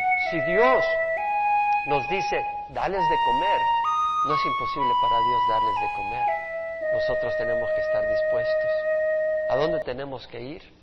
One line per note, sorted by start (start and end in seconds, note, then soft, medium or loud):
0.00 0.28 F#5 medium
0.26 1.19 E5 medium
1.17 2.51 G#5 medium
2.96 3.86 A#5 medium
3.85 4.32 D#6 medium
4.30 4.77 C#6 medium
4.78 5.78 B5 medium
5.77 6.30 G#5 soft
6.28 6.84 E5 soft
6.82 9.82 D#5 soft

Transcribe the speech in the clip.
si Dios nos dice, dales de comer, no es imposible para Dios darles de comer nosotros tenemos que estar dispuestos. ¿A dónde tenemos que ir?